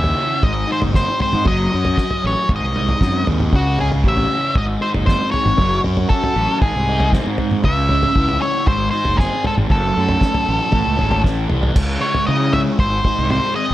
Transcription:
Already playing: fingered electric bass D#2, distorted electric guitar C#3 C#4 E4, lead electric guitar E5
0.04 floor tom
0.17 distorted electric guitar C#4
0.42 fingered electric bass G#1, distorted electric guitar G#2, lead electric guitar D#5, kick, floor tom
0.67 distorted electric guitar D#4
0.72 lead electric guitar C5
0.82 fingered electric bass F#1, floor tom
0.94 distorted electric guitar C4, lead electric guitar C5, kick, snare
1.20 distorted electric guitar G#3, lead electric guitar C5, floor tom
1.33 fingered electric bass G#2, mid tom
1.45 fingered electric bass F#1, distorted electric guitar F#3, lead electric guitar D#5, kick, floor tom
1.72 fingered electric bass F#2, distorted electric guitar C#4
1.85 floor tom
1.98 distorted electric guitar F#4, kick, snare
2.11 floor tom
2.24 fingered electric bass A1, distorted electric guitar C#4, lead electric guitar C#5
2.49 fingered electric bass G#1, distorted electric guitar G#2, kick, floor tom
2.56 lead electric guitar D#5
2.62 fingered electric bass C2
2.76 distorted electric guitar D#4, floor tom
2.89 floor tom
3.01 fingered electric bass F#2, distorted electric guitar C4, kick, snare, mid tom
3.27 fingered electric bass D#2, distorted electric guitar G#3, floor tom
3.40 floor tom, mid tom
3.53 fingered electric bass C#2, distorted electric guitar C#3, lead electric guitar F#4, kick, floor tom
3.79 distorted electric guitar C#4, lead electric guitar G#4, floor tom
3.92 floor tom
4.04 fingered electric bass A1, distorted electric guitar E4, kick
4.08 lead electric guitar E5
4.17 floor tom
4.30 distorted electric guitar C#4
4.56 fingered electric bass G#1, distorted electric guitar G#2, lead electric guitar D#5, kick, floor tom
4.82 distorted electric guitar D#4, lead electric guitar C5
4.94 fingered electric bass F#1, floor tom
5.06 distorted electric guitar C4, lead electric guitar C5, kick, snare
5.32 distorted electric guitar G#3, lead electric guitar C#5, floor tom
5.45 fingered electric bass G#1, mid tom
5.58 fingered electric bass F#1, distorted electric guitar F#3, kick, floor tom
5.84 fingered electric bass F#2, distorted electric guitar C#4, floor tom
5.97 floor tom
6.09 distorted electric guitar F#4, lead electric guitar A4, kick
6.23 floor tom
6.36 fingered electric bass A1, distorted electric guitar C#4
6.62 fingered electric bass G#1, distorted electric guitar G#2, lead electric guitar G#4, kick, floor tom
6.75 fingered electric bass C2
6.89 distorted electric guitar D#4
7.00 floor tom
7.13 distorted electric guitar C4, kick, snare
7.27 fingered electric bass G#2
7.38 distorted electric guitar G#3, floor tom
7.51 mid tom
7.64 fingered electric bass C#2, distorted electric guitar C#3, lead electric guitar E5, kick, floor tom
7.89 distorted electric guitar C#4, floor tom
8.03 floor tom
8.16 fingered electric bass C#2, distorted electric guitar E4, kick
8.29 floor tom
8.42 distorted electric guitar C#4, lead electric guitar C#5
8.67 fingered electric bass G#1, distorted electric guitar G#2, lead electric guitar C5, kick, floor tom
8.91 distorted electric guitar D#4, lead electric guitar C5
9.05 fingered electric bass F#1, floor tom
9.18 distorted electric guitar C4, lead electric guitar G#4, kick, snare
9.43 distorted electric guitar G#3, lead electric guitar A4, floor tom
9.57 fingered electric bass G#1, mid tom
9.69 fingered electric bass F#1, distorted electric guitar F#2, lead electric guitar A4, kick, floor tom
9.96 fingered electric bass F#2, distorted electric guitar A3
10.09 floor tom
10.21 distorted electric guitar C#4, kick, snare
10.34 floor tom
10.45 fingered electric bass A1, distorted electric guitar A3
10.71 fingered electric bass A1, distorted electric guitar A2, kick, floor tom
10.87 fingered electric bass C#2
10.97 distorted electric guitar C#4, floor tom
11.01 fingered electric bass G#1
11.11 floor tom
11.23 fingered electric bass A1, distorted electric guitar A3, kick, snare
11.49 fingered electric bass C2, distorted electric guitar E3, mid tom
11.63 floor tom
11.76 fingered electric bass C#2, distorted electric guitar C#3, kick, floor tom, crash
12.01 distorted electric guitar G#3, lead electric guitar C#5
12.14 floor tom
12.27 fingered electric bass C#3, distorted electric guitar E4, lead electric guitar D#5
12.53 distorted electric guitar G#3, lead electric guitar E5, floor tom
12.79 fingered electric bass G#1, distorted electric guitar G#2, lead electric guitar C5, kick
13.05 distorted electric guitar D#4, kick, floor tom
13.18 fingered electric bass C2
13.30 distorted electric guitar C4, lead electric guitar C5, floor tom
13.55 distorted electric guitar G#4, lead electric guitar D#5

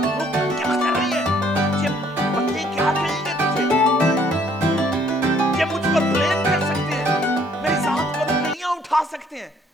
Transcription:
Already playing: five-string banjo D4
0.03 steel-string acoustic guitar D3, five-string banjo A3, mandolin A5
0.20 mandolin G5
0.33 steel-string acoustic guitar D3 A3 D4 F#4, mandolin A3 F#4 D5 F#5 A5, five-string banjo A3
0.50 five-string banjo D4, steel-string acoustic guitar D4 F#4, mandolin E5
0.64 steel-string acoustic guitar B2, five-string banjo D3, mandolin F#5
0.81 five-string banjo D4, mandolin D5
0.94 steel-string acoustic guitar A2, mandolin A3 F#4 C5 D5 A5, five-string banjo D4
1.12 five-string banjo D4, mandolin E5
1.26 steel-string acoustic guitar G2, five-string banjo G3, mandolin D5
1.42 five-string banjo D4, mandolin C5
1.55 steel-string acoustic guitar D3 G3 B3 G4, five-string banjo G3, mandolin B3 G4 B4 D5 G5
1.73 five-string banjo D4, mandolin A4
1.87 five-string banjo D3, steel-string acoustic guitar D3, mandolin B4
2.03 five-string banjo D4
2.16 steel-string acoustic guitar D3 G3 B3 G4, mandolin B3 G4 D5 G5, five-string banjo G4
2.33 steel-string acoustic guitar B3 G4, five-string banjo D4
2.48 steel-string acoustic guitar G2, five-string banjo B3, resonator guitar played with a steel bar G4
2.64 five-string banjo G3
2.78 steel-string acoustic guitar D3 G3 B3 G4, mandolin B3 G4 D5 G5, five-string banjo D4
2.95 five-string banjo G4, mandolin A#5
3.08 steel-string acoustic guitar D3, five-string banjo G3, mandolin B5
3.25 five-string banjo D4, mandolin A5
3.39 steel-string acoustic guitar D3 G3 B3 G4, mandolin B3 G4 D5 G5, five-string banjo G4
3.56 steel-string acoustic guitar B3 G4, five-string banjo D4, mandolin F#5
3.70 steel-string acoustic guitar C3, five-string banjo G3, resonator guitar played with a steel bar A4, mandolin E5
3.86 mandolin D5
4.00 steel-string acoustic guitar E3 G3 C4 E4, five-string banjo G3, mandolin C4 E4 C5 E5 G5
4.17 five-string banjo C4, mandolin F#5
4.31 steel-string acoustic guitar G2, five-string banjo E4, mandolin E5
4.48 five-string banjo C4
4.61 steel-string acoustic guitar E3 G3 C4 E4, five-string banjo G3, mandolin C4 E4 C5 G5
4.77 steel-string acoustic guitar C4 E4, five-string banjo E4, mandolin D5
4.92 steel-string acoustic guitar C3, five-string banjo G3, mandolin C5
5.08 five-string banjo E4, mandolin B4
5.22 steel-string acoustic guitar E3 G3 C4 E4, five-string banjo G3, mandolin C4 E4 A4 C5 G5
5.39 five-string banjo G4, mandolin G#4
5.53 steel-string acoustic guitar G2, five-string banjo G3, mandolin G4
5.70 five-string banjo E4, mandolin C5
5.83 steel-string acoustic guitar E3 G3 C4 E4, mandolin C4 E4 C5 G5, five-string banjo C4
6.00 five-string banjo G3, mandolin E5
6.14 steel-string acoustic guitar G2, five-string banjo D4, resonator guitar played with a steel bar B4, mandolin D5
6.31 five-string banjo G3, mandolin E5
6.44 steel-string acoustic guitar D3 G3 B3 G4, mandolin B3 G4 D5 F#5 G5, five-string banjo B3
6.61 five-string banjo D4, mandolin A5
6.75 steel-string acoustic guitar D3, five-string banjo G3, mandolin B5
6.91 five-string banjo B3, mandolin A5
7.05 steel-string acoustic guitar D3 G3 B3 G4, mandolin B3 G4 D5 G5, five-string banjo D4
7.22 five-string banjo D3, steel-string acoustic guitar B3 G4, mandolin F#5
7.36 steel-string acoustic guitar G2, five-string banjo G3
7.53 five-string banjo B3
7.66 steel-string acoustic guitar D3 G3 B3 G4, five-string banjo G3, mandolin B3 G4 D5 G5
7.83 five-string banjo B3, steel-string acoustic guitar B3 G4, mandolin A#5
7.97 steel-string acoustic guitar D3, five-string banjo D4, mandolin B5
8.14 five-string banjo B3, mandolin A5
8.28 steel-string acoustic guitar D3 G3 B3 G4, five-string banjo G3, mandolin B3 G4 D5 G5
8.45 five-string banjo D4, mandolin F#5

